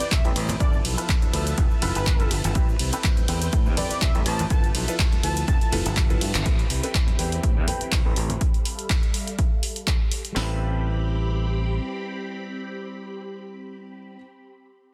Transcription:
Already playing: C4 B4 G5
0.00 C4 E4 B4 D5, muted fingered electric bass stroke, closed hi-hat, shaker
0.11 C2 G3 C4 E5, kick, clap, closed hi-hat, shaker
0.24 A1 C4 G4 A4 B4, closed hi-hat, low conga, shaker
0.35 A1 G3 C4 E4 B4, open hi-hat, ride
0.48 C4 E4 B4, closed hi-hat, high conga, shaker
0.60 G1 F3 B3 E4 F4 A4 B4 D5 E5 A5, kick, closed hi-hat, shaker
0.73 shaker
0.84 B1 F3 B3 E4 A4, open hi-hat, ride
0.97 B3 E4 F4 A4 B4, closed hi-hat, shaker
1.08 F3 B3 E4 A4, kick, clap, closed hi-hat, high conga, shaker
1.22 closed hi-hat, low conga, shaker
1.33 D2 F3 B3 E4 A4 B4, open hi-hat, ride
1.46 B3 E4 A4, closed hi-hat, shaker
1.58 F1, kick, closed hi-hat, shaker
1.70 B3 E4 A4, shaker
1.82 F1 E4 F4 A4 B4, open hi-hat, ride, high conga, low conga
1.95 G1 B3 E4 A4 B4, closed hi-hat, shaker
2.06 F3 E4 A4, kick, clap, closed hi-hat, shaker
2.19 E4 F4 A4 B4, closed hi-hat, low conga, shaker
2.30 G1 F3 B3 E4 A4, open hi-hat, ride
2.44 G1 B3 E4 A4, closed hi-hat, high conga, shaker
2.55 A1 G3 C4 E4 G4 A4 B4 G5, kick, closed hi-hat, shaker
2.69 shaker
2.79 C2 G3 C4 E4 B4, open hi-hat, ride
2.92 C4 E4 G4 A4 B4, closed hi-hat, shaker
3.03 G3 C4 B4, kick, clap, closed hi-hat, high conga, shaker
3.17 closed hi-hat, low conga, shaker
3.28 E2 G3 C4 E4 G4 A4 B4, open hi-hat, ride
3.41 C4 E4 B4, closed hi-hat, shaker
3.52 A2, kick, closed hi-hat, shaker
3.66 E2 C4 E4 B4, shaker
3.77 C4 G4 A4 B4 D5, open hi-hat, ride, high conga, low conga
3.90 C4 E4 B4 D5, muted fingered electric bass stroke, closed hi-hat, shaker
4.01 C2 G3 C4 E5, kick, clap, closed hi-hat, shaker
4.15 A1 C4 G4 A4 B4, closed hi-hat, low conga, shaker
4.26 A1 G3 C4 E4 B4 A5, open hi-hat, ride
4.39 C4 E4 B4, closed hi-hat, high conga, shaker
4.50 G1 F3 B3 E4 F4 A4 B4 E5 A5, kick, closed hi-hat, shaker
4.64 closed hi-hat, shaker
4.74 B1 F3 B3 E4 A4, open hi-hat, ride
4.88 B3 E4 F4 A4 B4, closed hi-hat, shaker
4.99 F3 B3, kick, clap, closed hi-hat, high conga, shaker
5.12 closed hi-hat, low conga, shaker
5.23 D2 F3 B3 E4 A4 B4 A5, open hi-hat, ride
5.36 B3 E4 A4, closed hi-hat, shaker
5.48 F1 A5, kick, closed hi-hat, shaker
5.61 B3 E4 A4 A5, closed hi-hat, shaker
5.72 F1 E4 F4 A4 B4, open hi-hat, ride, high conga, low conga
5.85 G1 B3 E4 A4, closed hi-hat, shaker
5.96 F3 E4, kick, clap, closed hi-hat, shaker
6.09 E4 F4 A4 B4, closed hi-hat, low conga, shaker
6.20 G2 F3 B3 E4 A4, open hi-hat, ride
6.34 G1 B3 E4 A4, clap, closed hi-hat, high conga, shaker
6.45 A1 G3 C4 E4 G4 A4 B4 B5, kick, closed hi-hat, shaker
6.59 closed hi-hat, shaker
6.69 C2 G3 C4 E4 B4, open hi-hat
6.83 C4 E4 G4 A4 B4, closed hi-hat, shaker
6.94 G3, kick, clap, closed hi-hat, high conga, shaker
7.07 closed hi-hat, low conga, shaker
7.18 E2 G3 C4 E4 G4 A4 B4, open hi-hat
7.32 C4 E4 B4, closed hi-hat, shaker
7.43 A2 G3 C4 B4, kick, closed hi-hat
7.56 E2 C4 E4 B4, shaker
7.67 C4 G4 A4 B4, open hi-hat, high conga, low conga
7.80 C4 E4 B4, muted fingered electric bass stroke, closed hi-hat, shaker
7.92 C2, kick, clap, closed hi-hat
8.05 A1 C4 G4 A4 B4, low conga, shaker
8.16 A1 G3 C4 E4 B4, open hi-hat
8.29 C4 E4 B4, closed hi-hat, high conga, shaker
8.41 G3 A4 E5 F5, kick, closed hi-hat
8.54 closed hi-hat
8.65 open hi-hat
8.79 closed hi-hat
8.90 kick, clap, closed hi-hat
9.03 closed hi-hat
9.14 open hi-hat
9.27 closed hi-hat
9.39 kick, closed hi-hat
9.63 open hi-hat
9.76 closed hi-hat
9.87 kick, clap, closed hi-hat
10.12 open hi-hat
10.25 closed hi-hat
10.32 A1 G3 C4 G4 A4 B5, snare, open hi-hat
10.37 C4 E4 B4
10.44 B4

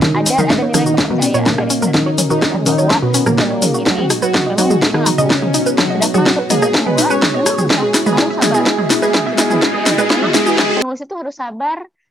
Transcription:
0.02 D#3 C#4 D#4 F#4 A#4 D#5, kick, snare, mid tom, shaker
0.14 F#4
0.26 C#4, open hi-hat, shaker
0.38 D#3 D#4 A#4, mid tom, shaker
0.50 C#4, kick, snare, shaker
0.62 C#5
0.74 D#3 C#4 D#4, cross-stick, mid tom, open hi-hat, shaker
0.86 D#3 A#3 D#4 F#4, shaker
0.98 C#4, kick, snare, shaker
1.10 B2 B3 A#4, mid tom
1.22 C#4, open hi-hat, shaker
1.34 A#2 A#3 C#5, shaker
1.46 C#4, kick, snare, mid tom, shaker
1.58 F#4, cross-stick
1.70 C#4, open hi-hat, shaker
1.82 A#4, mid tom, shaker
1.94 D#3 C#4 D#4 C#5, kick, snare, shaker
2.06 C#5
2.18 C#4, mid tom, open hi-hat, shaker
2.30 D#3 D#4 F#4, shaker
2.42 C#4, kick, cross-stick, snare, shaker
2.54 A#4, mid tom
2.66 D#3 C#4 D#4, open hi-hat, shaker
2.78 D#3 A#3 D#4 C#5, shaker
2.90 C#4, kick, snare, mid tom, shaker
3.02 B2 B3 F#4
3.14 C#4, open hi-hat, shaker
3.26 A#2 A#3 A#4, cross-stick, mid tom, shaker
3.38 C#4, kick, snare, shaker
3.50 C#5
3.62 G#3 C#4 D#4 G#4, mid tom, open hi-hat, shaker
3.74 F#4, shaker
3.86 F#3 B3 D#4 F#4 G#4 D#5, kick, snare, shaker
3.98 G#4, mid tom
4.10 D#4, cross-stick, open hi-hat, shaker
4.22 F#3 F#4 B4, shaker
4.34 D#4, kick, snare, mid tom, shaker
4.46 D#5
4.58 F#3 D#4 F#4, open hi-hat, shaker
4.70 G#3 D#4 G#4, mid tom, shaker
4.82 D#4, kick, snare, shaker
4.94 D#3 D#4 B4, cross-stick
5.06 D#4, mid tom, open hi-hat, shaker
5.18 C#3 C#4 D#5, shaker
5.30 D#4, kick, snare, shaker
5.42 G#4, mid tom
5.54 D#4, open hi-hat, shaker
5.66 B4, shaker
5.78 F#3 D#4 F#4 C#5, kick, cross-stick, snare, mid tom, shaker
5.90 D#5
6.02 D#4, open hi-hat, shaker
6.14 F#3 F#4 G#4, mid tom, shaker
6.26 D#4, kick, snare, shaker
6.38 B4
6.50 G#3 D#4 G#4, mid tom, open hi-hat, shaker
6.62 D#5, cross-stick, shaker
6.74 D#4, kick, snare, shaker
6.86 B3 G#4 B4, mid tom
6.98 D#4, open hi-hat, shaker
7.10 G#3 C#4 D#4 G#4 B4 C#5, shaker
7.22 D#4, kick, snare, mid tom, shaker
7.34 D#5
7.46 D#4, cross-stick, open hi-hat, shaker
7.58 G#4, mid tom, shaker
7.70 G#3 B3 E4 G#4 E5, kick, snare, mid tom, riser, shaker
7.82 G#4
7.94 E4, snare, open hi-hat, shaker
8.06 G#3 G#4 B4, mid tom, shaker
8.18 E4, kick, snare, shaker
8.30 E5
8.42 G#3 E4 G#4, snare, mid tom, open hi-hat, shaker
8.54 E3 B3 E4 G#4, shaker
8.66 G#3 E4 G#4, kick, snare, shaker
8.78 G#4, mid tom
8.90 E4, snare, open hi-hat, shaker
9.02 G#3 G#4 B4, shaker
9.14 E4, kick, snare, mid tom, shaker
9.26 E5
9.38 G#3 E4 G#4, snare, open hi-hat, shaker
9.50 E3 B3 E4 G#4, mid tom, shaker
9.62 G#3 E4 G#4 D#5, kick, snare, shaker
9.74 G#4
9.86 E4, snare, mid tom, open hi-hat, shaker
9.98 G#3 G#4 B4, shaker
10.10 E4, kick, snare, shaker
10.22 E5, mid tom
10.34 G#3 E4 G#4, snare, open hi-hat, shaker
10.46 E3 B3 E4 G#4, shaker
10.58 G#3 E4 G#4, kick, snare, mid tom, shaker
10.70 G#4

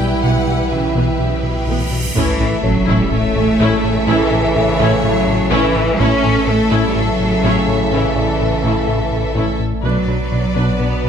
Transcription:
Already playing: B1 E3 G3 E4 G4 B4 E5 G5
0.00 B2
0.23 B1 B2 E3 G3 B3 F#5, cymbal swell
0.47 B1 B2 G3 E4
0.70 B1 B2 C#3 E3 E4 E5
0.95 B1 B2 E3 B3
1.19 B1 B2 C#3 G3 E4
1.43 B1 B2 E3 E4
1.67 B1 A2 B2 E3 B3
1.92 G2 B2
2.15 A1 A2 C#3 E3 A3 C#4 E4 A4 E5, sub drop
2.40 A1 A2 C#4 A4
2.63 A1 A2 F#3 A3 C#4 A4 C#5
2.88 A1 A2 A3 C#4 E4
3.01 G3
3.11 A1 A2 A3 C#4 A4 C#5
3.36 A1 A2 A3 C#4 A4
3.60 A1 A2 A3 C#4 E4
3.84 A2
4.07 A1 A2 E3 A3 C#4 E4 A4
4.32 A1 A2 C#4 A4
4.55 A1 A2 A3 C#4 A4 C#5 E5
4.79 A1 A2 A3 C#4 E4
5.03 A1 A2 F#3 C#4 A4
5.27 A1 A2 A3 C#4 A4
5.51 A1 A2 E3 A3 C#4 E4 B4
5.75 A2
5.99 A1 A2 C#3 E3 A3 C#4 E4 A4 C#5 E5
6.23 A1 A2 C#4 A4
6.47 A1 A2 A3 C#4 A4
6.71 A1 A2 A3 C#4 E4
6.85 G3
6.95 A1 A2 F#3 C#4 A4
7.20 A1 A2 A3 C#4 A4
7.43 A1 A2 A3 C#4 E4 C#5
7.68 A2
7.92 A1 A2 E3 A3 C#4 E4 A4
8.15 A1 A2 C#4 A4 D5
8.40 A1 A2 A3 C#4 A4
8.64 A1 A2 A3 C#4 E4
8.88 A1 A2 C#4 A4
9.11 A1 A2 A3 C#4 A4
9.35 A1 A2 A3 C#4 E4
9.59 A2
9.83 B1 B2 F#3 B3 D4 B4 D5
10.07 B1 B2 D4 F#4 B4
10.32 B1 B2 D4 B4
10.56 B1 B2 B3 D4 B4
10.79 B1 B2 B3 D4 F#4 B4
11.04 B1 B2 D4 B4

